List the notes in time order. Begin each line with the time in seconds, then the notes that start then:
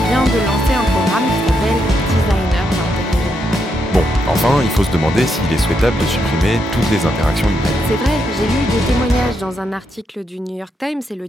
Already playing: A1 A2 E3 A3 C#4 E4 A4
0.05 F#5, open hi-hat
0.25 A1 A2 E3 A3 C#4 E4 A4 E5, kick, snare, open hi-hat
0.46 C#2 A3 C#4 E4 A4 A5, open hi-hat
0.66 A2 E3 A3 C#4 E4 A4, kick, open hi-hat
0.87 F#2 A3 C#4 E4 A4, kick, open hi-hat
1.07 A3 C#4 E4 A4, snare, open hi-hat
1.28 A1 A2 E3 A3 C#4 E4 A4, open hi-hat
1.48 C#2 A2 E3 A3 C#4 E4 A4, kick, open hi-hat
1.60 snare
1.68 open hi-hat
1.79 F#1
1.89 F#1 A2 E3 A3 C#4 E4 A4, kick, snare
1.99 high tom
2.10 E1 A3 C#4 E4 A4, mid tom
2.20 floor tom
2.30 D1 D2 A2 D3 A3 F#4, kick, closed hi-hat
2.51 D3 A3 F#4, kick
2.61 A1
2.71 A2 D3 A3 F#4, snare, closed hi-hat
2.82 snare
2.90 F#1 A3 F#4
2.95 D3
3.12 D1, kick, closed hi-hat
3.23 snare
3.32 D3 A3 F#4
3.42 A1
3.52 D2 A2 D3 A3 F#4, snare, closed hi-hat
3.74 D1
3.94 D1 D2 A2 D3 A3 F#4, kick, closed hi-hat
4.14 D3 A3 F#4, kick
4.26 A1
4.34 A2 D3 A3 F#4, snare, closed hi-hat
4.46 snare
4.55 F#1 D3 A3 F#4
4.76 D1, kick, closed hi-hat
4.96 D3 A3 F#4
5.07 A1
5.16 D2 A2 D3 A3 F#4, snare, closed hi-hat
5.38 D1
5.57 A1 A2 E3 A3 C#4 E4 A4, kick, closed hi-hat
5.79 A3 C#4 E4 A4, kick
5.90 E1
5.98 A3 C#4 E4 A4, snare, closed hi-hat
6.11 snare
6.19 C#2 A3 C#4 E4 A4
6.41 A1, kick, closed hi-hat
6.60 A3 C#4 E4 A4
6.72 E1
6.81 A2 E3 A3 C#4 E4 A4, snare, closed hi-hat
7.03 A1
7.22 A1 A2 E3 A3 C#4 E4 A4, kick, closed hi-hat
7.43 A3 C#4 E4 A4, kick
7.55 E1
7.65 A3 C#4 E4 A4, snare, closed hi-hat
7.85 C#2 A3 C#4 E4 A4
8.06 A1, kick, closed hi-hat
8.17 snare
8.26 A3 C#4 E4 A4
8.37 E1, snare
8.46 F#1 A2 E3 A3 C#4 E4 A4, snare
8.68 E1, snare
8.80 snare
8.89 D1 D2 A2 D3 A3 F#4, kick, snare
9.10 D1 D2 A2 D3 A3 F#4, kick, crash